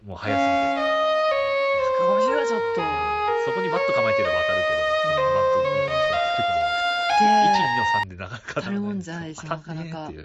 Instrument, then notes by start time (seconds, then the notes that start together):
violin
0.26 C#4 F5
0.79 D#5
1.31 C#5
1.80 C5
2.30 A#4
2.78 G#4
3.28 A#4
3.76 C#5
4.24 D#5
5.18 C5
5.65 C#5
5.90 D#5
6.13 F5
6.63 F5
7.09 G#5
7.54 A#5